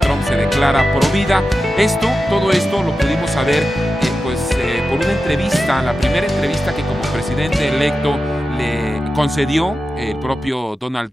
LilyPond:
<<
  \new Staff \with { instrumentName = "Electric slide guitar" } { \time 3/4 \key d \major \tempo 4 = 120 e''8 d''8 b'8 e''4 r8 | b'16 a'8. e''4 d''4 | cis''4 b'4. r8 | b'16 a'16 b'8 c''4 e''4 |
d''2 r4 | d''2.~ | d''2. | }
  \new Staff \with { instrumentName = "Twelve-string acoustic guitar" } { \time 3/4 \key d \major <g, d e g b g'>4 <e g b g'>8 <e g b g'>8 <e g b g'>8 <e g b g'>8 | <a, e b cis' e'>4 <e b cis' e'>8 <b cis' e'>8 <e b e'>4 | <a, e b cis' e'>4 <e b cis' e'>8 <b cis' e'>8 <e b cis' e'>4 | <f a c' g'>4 <f a c' g'>8 <a c' g'>8 <f a c' g'>4 |
<g, d e g b g'>4 <e g b g'>8 <e g b g'>8 <e g b g'>4 | <d fis a d' fis'>2.~ | <d fis a d' fis'>2. | }
  \new Staff \with { instrumentName = "Overdriven electric guitar" } { \time 3/4 \key d \major <g b d' b'>2~ <g b d' b'>8 <g b d' b'>8 | <a, e a cis' e'>2. | <a, e a cis' e'>2. | <f, c f a c' f'>2. |
<g, d g b d' g'>2. | <d a d' fis'>2.~ | <d a d' fis'>2. | }
  \new Staff \with { instrumentName = "Fingered electric bass" } { \clef bass \time 3/4 \key d \major g,,8 g,,8 g,,8 g,,8 g,,8 g,,8 | a,,8 a,,8 a,,8 a,,8 g,8 a,,8 | a,,8 a,,8 a,,8 a,,8 a,,8 e,,8 | f,,8 f,,8 f,,8 f,,8 d,8 fis,,8 |
g,,8 g,,8 g,,8 g,,8 g,,8 g,,8 | d,2.~ | d,2. | }
  \new DrumStaff \with { instrumentName = "Drums" } \drummode { \time 3/4 <hh bd>4 hh4 <hh sn>4 | <bd cymr>4 cymr4 <cymr sn>4 | <bd cymr>8 cymr8 cymr4 <cymr sn>4 | <bd cymr>4 cymr4 <cymr sn>4 |
<bd cymr>8 cymr8 cymr4 <cymr ss>4 | <cymc bd sn>4 r4 r4 | r4 r4 r4 | }
>>